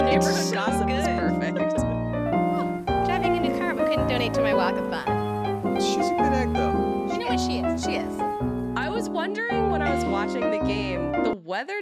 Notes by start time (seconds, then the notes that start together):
Already playing: G4 C#5 D#5 G5
0.11 F3 G3 C#4 D#4
0.67 D#2 G3 G4 G5
1.04 F4 F5
1.22 F3 G3 D4 D#4
1.59 D#4 D#5
1.77 A#1
2.13 D4 D5
2.26 E5
2.32 F3 G3 D4 D#4 F4 F5
2.87 A#1 A#2 G4 G5
3.24 F4 F5
3.41 G#3 A#3 C4 C#4
3.79 D#4 D#5
3.97 A1
4.34 C#4 C#5
4.52 G3 A3 B3 C#4 B4
5.07 G#2 G#4 G#5
5.44 G4 G5
5.63 G3 G#3 A#3 C4 F4 F5
5.76 G4 G5
6.00 F4 F5
6.18 D#2 G#4 G#5
6.55 G4 G5
6.74 G3 G#3 A#3 C4 F4
7.10 F4 F5
7.27 E2 F#4 F#5
7.64 E4 E5
7.83 G#3 D4 E4 F#4 F#5
8.19 G#4 G#5
8.40 B1
8.95 G#3 D4 E4 F#4
9.49 D#2 G4 G5
9.86 F4 F5
10.06 G3 C4 D#4 F4
10.42 D#4 D#5
10.61 C2
10.96 D4 D5
11.14 A#3 C4 F4 F5
11.18 D4 D#4